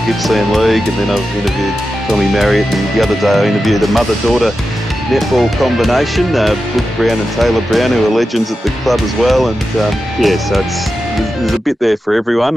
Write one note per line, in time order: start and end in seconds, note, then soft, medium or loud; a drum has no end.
0.00 0.16 A#1 medium
0.00 0.21 A#2 medium
0.00 0.21 A#2 loud
0.00 1.17 A#2 medium
0.00 0.21 F3 loud
0.00 0.22 F3 loud
0.00 0.22 A#3 loud
0.00 1.44 A#3 medium
0.00 1.44 F4 medium
0.00 1.45 C5 medium
0.09 0.24 G5 medium
0.09 snare soft
0.22 0.51 A#1 loud
0.22 0.52 A#2 medium
0.22 0.52 F3 medium
0.22 0.53 A#3 medium
0.22 0.70 A5 loud
0.22 snare loud
0.22 ride medium
0.53 0.82 F1 loud
0.53 0.83 A#2 medium
0.53 0.84 F3 loud
0.53 0.85 A#3 loud
0.53 kick loud
0.53 ride medium
0.71 0.86 A5 medium
0.85 1.13 A#1 loud
0.85 1.14 A#2 medium
0.85 1.15 F3 loud
0.85 1.15 A#3 loud
0.85 1.29 A#5 loud
0.85 ride loud
1.15 1.44 A#1 medium
1.15 1.45 A#2 medium
1.15 1.45 F3 medium
1.15 1.46 A#3 loud
1.15 ride medium
1.47 2.03 C2 medium
1.47 1.77 C3 medium
1.47 1.78 G3 medium
1.47 1.78 C4 loud
1.47 3.95 C4 medium
1.47 3.95 G4 medium
1.47 3.95 D5 medium
1.47 1.91 A5 loud
1.47 kick loud
1.47 ride medium
1.78 2.08 C3 medium
1.78 2.09 G3 medium
1.78 2.09 C4 loud
1.78 ride medium
1.94 2.38 G5 medium
2.09 2.38 C2 medium
2.09 2.39 C3 loud
2.09 2.40 G3 medium
2.09 2.41 C4 loud
2.09 ride loud
2.41 2.69 C2 medium
2.41 2.71 C3 medium
2.41 2.71 G3 loud
2.41 2.72 C4 loud
2.41 3.62 E5 medium
2.41 kick medium
2.41 ride medium
2.72 3.01 C2 medium
2.72 3.03 C3 medium
2.72 3.03 G3 loud
2.72 3.04 C4 medium
2.72 snare loud
2.72 ride loud
3.03 3.31 G2 medium
3.03 3.34 C3 loud
3.03 3.34 G3 loud
3.03 3.35 C4 loud
3.03 kick loud
3.03 ride medium
3.34 3.63 A#2 medium
3.34 3.65 C3 medium
3.34 3.65 G3 medium
3.34 3.66 C4 loud
3.34 high tom medium
3.65 3.94 G1 medium
3.65 3.95 C3 medium
3.65 3.96 G3 medium
3.65 3.96 C4 loud
3.65 mid tom loud
3.82 snare medium
3.97 4.26 D1 medium
3.97 4.27 D2 medium
3.97 4.28 A2 loud
3.97 4.28 D3 medium
3.97 6.76 D4 medium
3.97 7.39 A4 medium
3.97 6.76 E5 medium
3.97 kick loud
3.97 crash loud
3.97 crash medium
4.27 4.57 D1 medium
4.27 4.53 D2 medium
4.27 4.54 A2 medium
4.27 kick medium
4.58 4.88 A1 medium
4.58 4.90 A2 medium
4.58 4.90 E3 medium
4.58 4.91 A3 loud
4.58 kick loud
4.58 crash medium
4.75 snare soft
4.90 5.20 D1 medium
4.90 5.21 D2 medium
4.90 5.21 A2 loud
4.90 5.22 D3 medium
4.90 5.07 A5 medium
4.90 kick loud
5.07 5.22 G#5 medium
5.20 5.52 D1 medium
5.20 5.47 D2 medium
5.20 5.47 A2 medium
5.20 5.38 G5 medium
5.20 snare loud
5.20 crash medium
5.38 5.53 F5 medium
5.52 5.82 F1 loud
5.52 5.84 F2 medium
5.52 5.84 C3 loud
5.52 5.84 F3 loud
5.52 5.69 D5 loud
5.52 kick loud
5.70 5.86 C5 medium
5.84 6.14 D1 loud
5.84 6.15 D2 medium
5.84 6.15 A2 loud
5.84 6.16 D3 loud
5.84 6.00 A4 medium
5.84 kick loud
5.84 crash medium
6.00 6.16 G4 loud
6.15 6.45 D1 medium
6.15 6.42 D2 medium
6.15 6.42 A2 medium
6.15 6.77 F4 medium
6.15 kick medium
6.47 6.76 G1 medium
6.47 6.78 G2 medium
6.47 6.78 D3 loud
6.47 6.78 G3 loud
6.47 kick medium
6.47 crash medium
6.79 7.37 A1 medium
6.79 7.40 A2 medium
6.79 7.41 E3 loud
6.79 7.41 A3 loud
6.79 7.42 A3 medium
6.79 7.42 E4 medium
6.79 kick loud
7.09 crash medium
7.26 snare soft
7.41 7.71 F1 medium
7.41 7.72 F2 medium
7.41 7.72 C3 medium
7.41 7.73 F3 loud
7.41 11.57 D4 medium
7.41 11.57 A4 medium
7.41 11.57 F5 medium
7.41 kick loud
7.73 8.02 G1 medium
7.73 8.03 G2 medium
7.73 8.03 D3 loud
7.73 8.04 G3 loud
7.73 snare loud
7.73 crash medium
8.36 crash medium
8.67 8.96 C2 medium
8.67 8.97 C3 medium
8.67 8.98 G3 loud
8.67 8.98 C4 loud
8.67 kick loud
8.99 9.28 D1 medium
8.99 9.28 D2 loud
8.99 9.29 A2 medium
8.99 9.29 D3 medium
8.99 kick loud
8.99 crash medium
9.29 9.58 D1 medium
9.29 9.55 D2 medium
9.29 9.55 A2 medium
9.29 kick loud
9.61 9.90 A1 loud
9.61 9.91 A2 loud
9.61 9.92 E3 loud
9.61 9.92 A3 loud
9.61 kick loud
9.61 crash medium
9.78 snare soft
9.92 10.21 D1 loud
9.92 10.22 D2 loud
9.92 10.22 A2 loud
9.92 10.23 D3 loud
9.92 10.83 G5 loud
9.92 kick loud
10.23 10.53 D1 medium
10.23 10.48 D2 medium
10.23 10.49 A2 medium
10.23 snare loud
10.23 crash medium
10.54 10.84 F1 loud
10.54 10.85 F2 medium
10.54 10.85 C3 medium
10.54 10.85 F3 loud
10.54 kick loud
10.86 11.15 D1 medium
10.86 11.16 D2 loud
10.86 11.17 A2 loud
10.86 11.17 D3 loud
10.86 11.17 F5 medium
10.86 kick loud
10.86 crash medium
11.17 11.47 D1 medium
11.17 11.43 D2 medium
11.17 11.43 A2 medium
11.17 11.35 D5 loud
11.17 kick medium
11.35 11.57 C5 loud
11.49 11.57 G1 medium
11.49 11.57 G2 medium
11.49 11.57 D3 medium
11.49 11.57 G3 loud
11.49 kick medium
11.49 crash medium